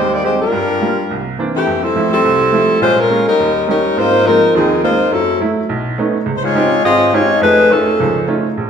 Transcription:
Already playing: upright piano D#2 G3, saxophone section G#3 D#4 G4 C5
0.13 saxophone section A#3 D#4 G4 D5
0.24 upright piano G#3 C4 G4, saxophone section G#3 D#4 G4 C5
0.42 saxophone section G3 D4 F4 A#4
0.52 upright piano G2 G3
0.81 upright piano G3 A#3 F4
1.11 upright piano C2
1.39 upright piano E3 A#3 C4 D4
1.56 saxophone section E3 A3 C4 G4
1.67 upright piano F2
1.83 saxophone section G3 C4 E4 A4
1.96 upright piano F3 G3 A3 E4
2.13 saxophone section G3 C4 E4 A4
2.25 upright piano C2
2.52 upright piano F3 G3 A3 E4
2.81 upright piano A#1, saxophone section G#3 C#4 F4 C5
3.00 saxophone section G#3 C#4 F4 A#4
3.10 upright piano G#3 A#3 C#4
3.28 saxophone section G3 C#4 D#4 A#4
3.40 upright piano D#2
3.68 upright piano G3 C#4 D#4, saxophone section G3 C#4 D#4 A#4
3.97 upright piano G#2 C4, saxophone section A#3 D#4 F4 C5
4.26 saxophone section F3 C4 D#4 A#4, upright piano G#3 A#3 C4 F4
4.55 upright piano D#2 D#3, saxophone section F3 C4 D#4 G#4
4.83 upright piano G#3 A#3 C4 F4, saxophone section A#3 D#4 F4 C5
5.12 upright piano F#2, saxophone section F#3 C#4 E4 A4
5.40 upright piano F#3 A3 E4
5.69 upright piano B1
5.98 upright piano A3 B3 C#4 D#4
6.26 upright piano C#2
6.37 saxophone section C5
6.44 saxophone section G#3 D#4 F4 C#5
6.55 upright piano C4 C#4 D#4 F4 G4
6.84 upright piano G#1, saxophone section C4 F4 G#4 D#5
7.14 saxophone section G#3 D#4 F4 C#5, upright piano C4 C#4 D#4 F4 G4
7.41 upright piano F2 A3, saxophone section A3 D#4 G#4 B4
7.71 saxophone section D#3 C#4 G#4 A4, upright piano A3 C#4 D#4 F4
8.00 upright piano C#2 F3
8.28 upright piano A3 C#4 D#4 F4
8.57 upright piano A#1

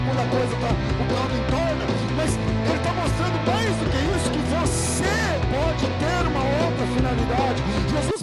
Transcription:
Already playing: picked electric bass B1, distorted electric guitar B2 F#3 B3, transistor combo organ D#4 F#4 B4
0.12 distorted electric guitar F#3 B3, ride
0.23 snare
0.31 picked electric bass A1, distorted electric guitar B2 F#3 B3, snare, ride
0.51 picked electric bass B1, distorted electric guitar F#3 B3, ride
0.60 snare
0.70 picked electric bass C2, distorted electric guitar C3 G3, transistor combo organ E4, kick, ride
0.74 distorted electric guitar C4, transistor combo organ G4 C5
0.89 picked electric bass C2, distorted electric guitar G3 C4, kick, ride
1.09 picked electric bass G1, distorted electric guitar C3 G3, snare, ride
1.14 distorted electric guitar C4
1.28 picked electric bass C2, distorted electric guitar C3 G3 C4, ride
1.48 picked electric bass C2, distorted electric guitar C3 G3 C4, kick, ride
1.67 distorted electric guitar G3 C4, ride
1.79 snare
1.87 picked electric bass A1, distorted electric guitar C3 G3 C4, snare, ride
2.07 picked electric bass B1, distorted electric guitar G3 C4, ride
2.19 snare
2.26 picked electric bass A1, distorted electric guitar A2 E3 A3, transistor combo organ E4 A4, kick, ride
2.31 transistor combo organ C5
2.47 picked electric bass A1, distorted electric guitar E3 A3, kick, ride
2.66 picked electric bass E1, distorted electric guitar A2 E3 A3, snare, ride
2.86 picked electric bass A1, distorted electric guitar A2 E3 A3, ride
3.06 picked electric bass A1, distorted electric guitar A2 E3 A3, kick, ride
3.26 distorted electric guitar E3 A3, ride
3.45 picked electric bass G1, distorted electric guitar A2 E3 A3, snare, ride
3.66 picked electric bass A1, distorted electric guitar E3 A3, ride
3.77 snare
3.82 distorted electric guitar E2, transistor combo organ E4 G4 B4, kick
3.86 picked electric bass E1, distorted electric guitar B2 E3, crash
4.04 picked electric bass E1, distorted electric guitar B2 E3, kick, ride
4.24 picked electric bass B1, distorted electric guitar E2 B2, snare, ride
4.28 distorted electric guitar E3
4.44 picked electric bass E1, distorted electric guitar E2 B2 E3, ride
4.63 picked electric bass E1, distorted electric guitar E2 B2 E3, kick, ride
4.83 distorted electric guitar B2 E3, ride
5.02 picked electric bass D#2, distorted electric guitar E2 B2 E3, snare, ride
5.22 picked electric bass E1, distorted electric guitar B2 E3, ride
5.35 snare
5.41 picked electric bass B1, distorted electric guitar B2 F#3, transistor combo organ D#4 F#4 B4, kick, ride
5.45 distorted electric guitar B3
5.62 picked electric bass B1, distorted electric guitar F#3 B3, kick, ride
5.81 picked electric bass F#1, distorted electric guitar B2 F#3 B3, snare, ride
6.00 picked electric bass B1, distorted electric guitar B2 F#3 B3, ride
6.19 picked electric bass B1, distorted electric guitar B2 F#3 B3, kick, ride
6.38 distorted electric guitar F#3 B3, ride
6.51 snare
6.58 picked electric bass A1, distorted electric guitar B2 F#3 B3, snare, ride
6.78 picked electric bass B1, distorted electric guitar F#3 B3, ride
6.89 snare
6.98 picked electric bass C2, distorted electric guitar C3 G3 C4, transistor combo organ E4 G4, kick, ride
7.02 transistor combo organ C5
7.17 picked electric bass C2, distorted electric guitar G3 C4, kick, ride
7.36 picked electric bass G1, distorted electric guitar C3 G3 C4, snare, ride
7.55 picked electric bass C2, distorted electric guitar C3 G3 C4, ride
7.75 picked electric bass C2, distorted electric guitar C3 G3 C4, kick, ride
7.95 distorted electric guitar G3 C4, ride
8.07 snare

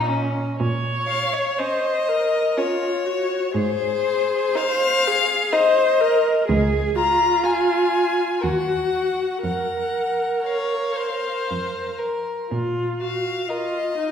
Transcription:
Already playing: cello A#2, viola C#4, violin D#4
0.09 violin C#4
0.59 cello A#2, viola C#5
1.08 violin F5
1.34 violin C#5
1.58 violin C#4 D#5, viola C5
2.08 viola A#4
2.57 violin C#4 C#5, viola F4
3.06 viola F#4
3.54 cello G#2, viola G#4, violin C5
4.55 violin D#4 F5, viola C5
5.07 viola G#4
5.53 violin D#4 D#5, viola C5
6.00 viola A#4
6.47 cello C#2, viola G#4
6.95 viola F4, violin A#5
7.44 violin F4 G#5
8.41 cello D#2, viola F#4, violin A#4 F#5
9.43 cello F2, viola A#4, violin F#5
10.43 violin C#5 F5
10.96 violin C5
11.50 cello F2
11.99 violin A#4
12.50 cello A#2, viola F4
13.01 viola F#4, violin F5
13.49 viola F4, violin A#4 D#5
13.98 viola D#4

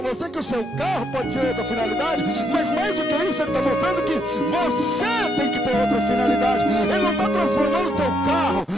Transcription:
Already playing: felt piano F#2 C#4 F#4 G#4, violin F#4
0.20 felt piano C#4
0.45 felt piano A#3, violin G#5
0.72 felt piano C#3
0.99 felt piano C#4
1.22 felt piano B1, viola D#4, violin F#5
1.42 felt piano D#4
1.61 felt piano B4
1.80 felt piano F#4
1.99 felt piano B4
2.17 felt piano D#4
2.36 felt piano B3, violin F5
2.53 felt piano D#4
2.72 felt piano B3, violin D#5
2.91 felt piano F#4
3.10 felt piano D#4
3.29 felt piano B4
3.47 felt piano B1, violin C#5
3.65 felt piano D#4
3.84 felt piano B4
4.02 felt piano G#4
4.20 felt piano B4, violin B4
4.40 felt piano D#4
4.61 felt piano B3
4.79 felt piano D#4
4.99 felt piano B3, violin F#5
5.18 felt piano G#4
5.37 felt piano D#4
5.55 felt piano B4
5.73 felt piano C#2, viola D#4, violin F5
5.90 felt piano D#4
6.09 felt piano G#4
6.28 felt piano D#4
6.46 felt piano G#4
6.65 felt piano D#4
6.83 felt piano G#3, violin D#5
7.02 felt piano D#4
7.19 felt piano G#3, violin C#5
7.40 felt piano G#4
7.60 felt piano D#4
7.77 felt piano G#4
7.93 felt piano F#2, viola C#4, violin A#4
8.13 felt piano C#4
8.31 felt piano A#4
8.49 felt piano F#4

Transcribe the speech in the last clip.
você que o seu carro pode ser outra finalidade, mas mais do que isso, ele está mostrando que você tem que ter outra finalidade. Ele não está transformando o teu carro,